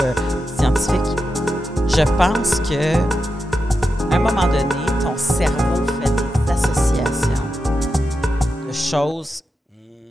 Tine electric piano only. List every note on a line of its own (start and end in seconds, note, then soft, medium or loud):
0.17 0.38 F3 medium
0.17 0.38 C4 medium
0.17 0.38 D#4 medium
0.17 0.38 G#4 medium
0.59 0.82 F3 medium
0.59 0.82 C4 medium
0.59 0.82 D#4 medium
0.59 0.83 G#4 medium
0.88 1.12 F3 medium
0.88 1.12 C4 medium
0.88 1.12 D#4 medium
0.88 1.12 G#4 loud
1.35 1.56 F3 medium
1.35 1.56 C4 medium
1.35 1.56 D#4 medium
1.35 1.56 G#4 medium
1.77 2.00 F3 medium
1.77 2.00 C4 medium
1.77 2.00 D#4 medium
1.77 2.00 G#4 medium
2.06 2.61 F3 medium
2.06 2.61 C4 medium
2.06 2.61 D#4 medium
2.06 2.61 G#4 loud
2.94 3.17 F3 medium
2.94 3.18 C4 medium
2.94 3.18 D#4 medium
2.94 3.18 G#4 medium
3.99 4.10 F3 medium
3.99 4.20 C4 medium
3.99 4.21 D#4 medium
3.99 4.11 G#4 medium
4.12 4.39 F3 medium
4.12 4.39 A#3 medium
4.12 4.39 C#4 medium
4.12 4.40 G#4 loud
4.41 4.64 F3 medium
4.41 4.65 A#3 medium
4.41 4.65 C#4 medium
4.41 4.65 G#4 loud
4.88 5.09 F3 medium
4.88 5.09 A#3 medium
4.88 5.09 C#4 medium
4.88 5.09 G#4 medium
5.29 5.53 F3 medium
5.29 5.53 A#3 medium
5.29 5.53 C#4 medium
5.29 5.53 G#4 medium
5.59 5.82 F3 loud
5.59 5.82 A#3 medium
5.59 5.82 C#4 medium
5.59 5.82 G#4 loud
6.05 6.26 F3 medium
6.05 6.26 A#3 medium
6.05 6.26 C#4 medium
6.05 6.27 G#4 medium
6.47 6.70 F3 medium
6.47 6.70 A#3 medium
6.47 6.71 C#4 medium
6.47 6.71 G#4 medium
6.77 7.32 D#3 medium
6.77 7.32 A#3 medium
6.77 7.32 C#4 medium
6.77 7.32 G4 loud
7.65 7.88 D#3 medium
7.65 7.88 A#3 medium
7.65 7.88 C#4 medium
7.65 7.88 G4 medium